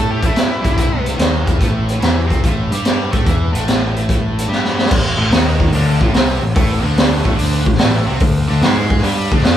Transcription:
Already playing: A2 A3 A4
0.09 E4 G4
0.21 A1 A2 A3 C#4, kick, closed hi-hat
0.26 E4
0.35 muted overdriven electric guitar stroke, muted picked electric bass stroke, snare, closed hi-hat
0.62 G1 G2 G3, kick, closed hi-hat
0.76 C2 C3 C4, kick, closed hi-hat
1.06 closed hi-hat
1.16 D#2 D#3 D#4, snare, closed hi-hat
1.45 E2 E3 E4, kick, closed hi-hat
1.58 A1 A2 A3, kick, closed hi-hat
1.89 closed hi-hat
2.00 E2 E3 E4, snare, closed hi-hat
2.27 C2 C3 C4, kick
2.31 closed hi-hat
2.43 A1 A2 A3, kick, closed hi-hat
2.71 G2 G3 G4, closed hi-hat
2.85 snare, closed hi-hat
3.11 A2 A3 A4, kick, closed hi-hat
3.25 E2 E3 E4, kick, closed hi-hat
3.52 A1 A2 A3, closed hi-hat
3.68 snare, closed hi-hat
3.96 closed hi-hat
4.09 kick, closed hi-hat
4.38 closed hi-hat
4.48 G2 G3 G4
4.52 snare
4.65 snare
4.79 snare
4.86 snare
4.91 A1 A2, kick, crash
5.17 A1 A2 A3
5.30 D#2 D#3 D#4, snare, open hi-hat
5.60 kick
5.72 D2 D3 D4, open hi-hat
6.01 A1 A2 A3, kick
6.14 C2 C3 C4, snare, open hi-hat
6.42 A1 A2
6.55 A1 A2 A3, kick, open hi-hat
6.83 D2 D3 D4
6.97 snare, open hi-hat
7.23 A1 A2 A3, kick
7.35 D3 D4, open hi-hat
7.40 D2
7.65 A1 A2, kick
7.74 snare
7.78 A1 A2 A3, snare, open hi-hat
8.06 C2 C3 C4
8.19 D2 D3, kick, open hi-hat
8.48 D2 D3 D4
8.62 G#2 G#3 G#4, snare, open hi-hat
8.90 kick
8.98 snare
9.03 G2 G3 G4, open hi-hat
9.32 D2 D3 D4, kick
9.39 snare
9.44 F2 F3 F4, snare, open hi-hat

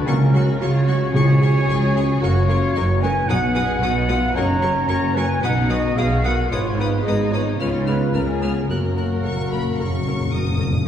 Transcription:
Already playing: F#4
0.06 C#2 C#3 F#3 A#3 C#4 F#4 G#4 A#4 C#6
0.33 F#3 C#4 F#4 C#6
0.59 C#2 C#3 F#3 F4 F#4 C#5 C#6
0.87 F#3 C#4 F#4 C#6
1.13 C#2 C#3 F3 G#3 F4 G#4 C#6
1.40 F3 G#4 C#6
1.67 C#2 C#3 F3 G#4 C#6
1.95 F3 C#4 G#4 C#6
2.21 F#1 F#2 F#3 A#3 F#4 A#4 C#5 C#6
2.49 F#3 A#3 F4 A#4 C#6
2.75 F#1 F#2 F#3 D#4 F#4 A#4 C#6
3.01 F#3 A#3 C#4 A#4 B4 G#5 C#6
3.28 B1 B2 F#3 B3 D#4 B4 F#5 D#6
3.55 F#3 B3 G#4 B4 D#6
3.81 B1 B2 F#3 F#4 B4 D#6
4.09 F#3 F4 B4 D#6
4.35 F#1 F#2 F#3 A#3 C#4 D#4 A#4 C#5 A#5 C#6
4.62 F#3 A#3 C#4 A#4 C#6
4.88 F#1 F#2 F#3 F#4 A#4 C#5 A#5 C#6
5.14 F#3 A#4 B4 G#5 C#6
5.18 A#3 G#5
5.41 B1 B2 F#3 B3 D#4 B4 F#5 D#6
5.45 F#5
5.69 F#3 B3 F#4 B4 D#5 D#6
5.73 D#5
5.97 B1 B2 F#3 F#4 G#4 B4 F5 D#6
6.23 F#3 B3 A#4 B4 F#5 D#6
6.50 G#1 G#2 G#3 B3 D#4 F4 B4 C#5 D#6
6.77 G#3 B3 D#4 B4 D#6
7.02 G#1 G#2 G#3 D#4 G#4 D#5
7.07 B3 D#4 B4 D#6
7.31 G#3 B3 F4 B4 C#5 D#6
7.58 C#2 C#3 G#3 B3 F4 B4 C#5 F6
7.84 G#3 D#4 B4 F6
7.88 B3
8.13 C#2 C#3 G#3 C#4 G#4 A#4 B4 F6
8.40 G#3 B3 G#4 B4 F6
8.68 F#1 F#2 F#3 A#3 F#4 A#4 F#6
8.92 F#2
8.96 F#2 F#3 A#3 A#4 F#6
9.15 F#2
9.22 F#1 F#2 F#3 F#4 A#4 C#6
9.30 F#2
9.38 F#2
9.45 F#2
9.51 F#2 F#3 A#3 A#4 B5
9.60 F#2
9.67 F#2
9.75 F#1 F#2 C#3 C#6
9.79 F#2 F#3 A#4
9.90 F#2
9.98 F#2
10.06 F#2 F#3 A#3 A#4
10.13 F#2
10.20 F#2
10.28 F#2
10.32 F#1 F#2 F#3 F#4 A#4 D#6
10.43 F#2
10.50 F#2
10.57 F#2 F#3 A#3 A#4
10.65 F#2
10.73 F#2

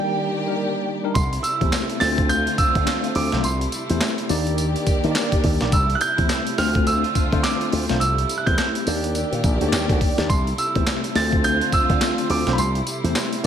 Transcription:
Already playing: D#3 G3 A#3 D4 D#4 G4 A#4 D5 G5
0.47 G3 D4 D#4 A#4
1.04 G3 D4 D#4 A#4
1.14 C2 C3 G3 A3 E4 C6, kick, closed hi-hat, tambourine
1.33 closed hi-hat
1.43 E6, closed hi-hat, tambourine
1.61 E2 A3 C4 E4 G4 C5, kick, closed hi-hat
1.72 snare, clap, closed hi-hat, tambourine
1.90 closed hi-hat
2.00 D2 D3 A3 C4 D4 F4 C5 A6, snare, open hi-hat, tambourine
2.18 kick, closed hi-hat
2.29 G6, closed hi-hat, tambourine
2.47 closed hi-hat
2.58 E6, muted slap bass stroke, kick, closed hi-hat, tambourine
2.75 D3 A3 C4 D4 F4 C5, kick, closed hi-hat
2.87 snare, clap, closed hi-hat, tambourine
3.04 closed hi-hat
3.15 D2 D6, open hi-hat
3.32 B1 A3 C4 D4 F4 C5, snare, closed hi-hat
3.44 C2 C3 G3 E4 C6, closed hi-hat, tambourine
3.61 closed hi-hat
3.72 closed hi-hat, tambourine
3.89 E2 A3 C4 E4 G4 C5, closed hi-hat
4.01 snare, clap, closed hi-hat, tambourine
4.18 closed hi-hat
4.29 D#2 D#3 A#3 D4 D#4 G4 D5, open hi-hat, tambourine
4.47 closed hi-hat
4.58 closed hi-hat, tambourine
4.76 closed hi-hat
4.86 muted slap bass stroke, kick, closed hi-hat, tambourine
5.04 D#3 A#3 D4 D#4 G4 C5, closed hi-hat
5.12 D5, snare, closed hi-hat, tambourine
5.16 clap
5.32 kick, closed hi-hat
5.44 D#2, kick, open hi-hat
5.61 A#1 A#3 D4 D#4 G4 D5, snare, closed hi-hat
5.72 C2 C3 G3 A3 E4 E6, kick, closed hi-hat, tambourine
5.90 closed hi-hat
5.95 F#6
6.01 G6, closed hi-hat, tambourine
6.18 E2 A3 C4 E4 G4 C5, kick, closed hi-hat
6.29 snare, clap, closed hi-hat, tambourine
6.47 closed hi-hat
6.58 D2 D3 A3 C4 D4 F4 C5 F6, snare, open hi-hat, tambourine
6.75 kick, closed hi-hat
6.87 E6, closed hi-hat, tambourine
7.04 closed hi-hat
7.15 muted slap bass stroke, kick, closed hi-hat, tambourine
7.32 D3 A3 C4 D4 F4 C5, kick, closed hi-hat
7.43 D6, snare, clap, closed hi-hat, tambourine
7.61 closed hi-hat
7.72 D2, open hi-hat
7.89 B1 A3 C4 D4 F4 C5, snare, closed hi-hat
8.00 C2 C3 G3 E4 E6, closed hi-hat, tambourine
8.18 closed hi-hat
8.29 closed hi-hat, tambourine
8.38 F#6
8.46 E2 A3 C4 E4 G4 C5 G6, kick, closed hi-hat
8.58 snare, clap, closed hi-hat, tambourine
8.75 closed hi-hat
8.86 D#2 D#3 A#3 D4 D#4 G4 D5, open hi-hat, tambourine
9.04 closed hi-hat
9.15 closed hi-hat, tambourine
9.32 A#2, closed hi-hat
9.44 A#1, kick, closed hi-hat, tambourine
9.61 D2 A#3 D4 D#4 G4 C#5, closed hi-hat
9.69 D#2 D5, tambourine
9.73 snare, clap, closed hi-hat
9.89 D2, kick, closed hi-hat
10.01 kick, open hi-hat
10.18 D#2 A#3 D4 D#4 G4 D5, snare, closed hi-hat
10.29 C2 C3 G3 A3 E4 C6, kick, closed hi-hat, tambourine
10.47 closed hi-hat
10.58 E6, closed hi-hat, tambourine
10.75 E2 A3 C4 D#4 G4 C5, kick, closed hi-hat
10.82 E4
10.87 snare, clap, closed hi-hat, tambourine
11.04 closed hi-hat
11.15 D2 D3 A3 C4 D4 F4 C5 A6, snare, open hi-hat, tambourine
11.33 kick, closed hi-hat
11.44 G6, closed hi-hat, tambourine
11.61 closed hi-hat
11.72 E6, muted slap bass stroke, kick, closed hi-hat, tambourine
11.89 D3 A3 C4 D4 F4 C5, kick, closed hi-hat
12.01 snare, clap, closed hi-hat, tambourine
12.18 closed hi-hat
12.30 D2 D6, open hi-hat
12.47 B1 A3 C4 D4 F4 C5, snare, closed hi-hat
12.53 B5
12.58 C2 C3 G3 E4 C6, closed hi-hat, tambourine
12.75 closed hi-hat
12.87 closed hi-hat, tambourine
13.04 E2 A3 C4 E4 G4 C5, closed hi-hat
13.15 snare, clap, closed hi-hat, tambourine
13.33 closed hi-hat

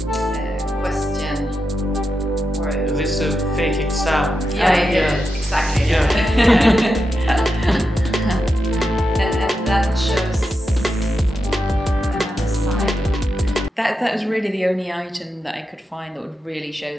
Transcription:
Already playing: A1 A3 D4 E4 G4 C5
0.00 shaker
0.09 A3 E4 A4
0.17 shaker
0.34 G1 G3 D4 B4, shaker
0.45 B4
0.53 G4
0.59 G3 D4 G4, shaker
0.68 shaker
0.85 shaker
1.02 shaker
1.19 shaker
1.27 G3 D4 G4
1.36 shaker
1.53 shaker
1.70 shaker
1.78 shaker
1.95 G3 D4 G4, shaker
2.03 shaker
2.20 shaker
2.37 shaker
2.54 shaker
2.63 shaker
2.71 shaker
2.88 shaker
3.05 riser, shaker
3.31 G3 D4 G4, shaker
3.39 shaker
3.56 shaker
3.73 shaker
3.90 shaker
3.98 G3 D4 G4
4.07 shaker
4.24 shaker
4.41 shaker
4.49 shaker
4.66 G3 D4 G4, shaker
4.75 shaker
4.92 shaker
5.09 shaker
5.25 shaker
5.34 shaker
5.42 shaker
5.59 shaker
5.76 A1 A3 E4 C5, kick, closed hi-hat, crash, sub drop, shaker
5.85 shaker
5.93 closed hi-hat
6.02 A3 E4 A4, shaker
6.10 snare, closed hi-hat, shaker
6.27 kick, closed hi-hat, shaker
6.44 kick, closed hi-hat, shaker
6.61 C2, kick, closed hi-hat, shaker
6.70 A3 E4 A4, shaker
6.78 snare, closed hi-hat, shaker
6.87 closed hi-hat
6.95 B1, snare, open hi-hat, shaker
7.12 closed hi-hat, shaker
7.20 shaker
7.29 closed hi-hat
7.37 A3 E4 A4, shaker
7.46 A1, snare, closed hi-hat, shaker
7.54 closed hi-hat
7.63 kick, closed hi-hat, shaker
7.71 snare
7.80 kick, closed hi-hat, shaker
7.97 kick, closed hi-hat, shaker
8.05 snare, shaker
8.14 snare, closed hi-hat, shaker
8.22 closed hi-hat
8.31 G1, open hi-hat, shaker
8.48 A1, kick, closed hi-hat, shaker
8.56 shaker
8.65 closed hi-hat
8.73 A3 E4 A4, shaker
8.81 snare, closed hi-hat, shaker
8.98 kick, closed hi-hat, shaker
9.15 kick, closed hi-hat, shaker
9.32 C2, kick, closed hi-hat, shaker
9.41 A3 E4 A4, shaker
9.49 snare, closed hi-hat, shaker
9.58 closed hi-hat
9.66 B1, snare, open hi-hat, shaker
9.83 closed hi-hat, shaker
9.92 shaker
10.00 closed hi-hat
10.09 A3 E4 A4, shaker
10.17 A1, snare, closed hi-hat, shaker
10.26 closed hi-hat
10.34 kick, closed hi-hat, shaker
10.42 snare
10.51 kick, closed hi-hat, shaker
10.68 B1, kick, closed hi-hat, shaker
10.76 snare, shaker
10.85 A1, snare, closed hi-hat, shaker
10.93 closed hi-hat
11.02 open hi-hat, shaker
11.19 G1 G3 D4 B4, kick, closed hi-hat, shaker
11.27 shaker
11.36 closed hi-hat
11.44 G3 D4 G4, shaker
11.53 snare, closed hi-hat, shaker
11.70 kick, closed hi-hat, shaker
11.87 kick, closed hi-hat, shaker
12.03 B1, kick, closed hi-hat, shaker
12.12 G3 D4 G4, shaker
12.20 snare, closed hi-hat, shaker
12.29 closed hi-hat
12.37 A1, snare, open hi-hat, shaker
12.54 closed hi-hat, shaker
12.63 shaker
12.71 closed hi-hat
12.80 G3 D4 G4, shaker
12.88 G1, snare, closed hi-hat, shaker
12.97 closed hi-hat
13.05 kick, closed hi-hat, shaker
13.14 snare
13.22 kick, closed hi-hat, shaker
13.39 kick, closed hi-hat, shaker
13.48 snare, shaker
13.56 snare, closed hi-hat, shaker
13.65 closed hi-hat

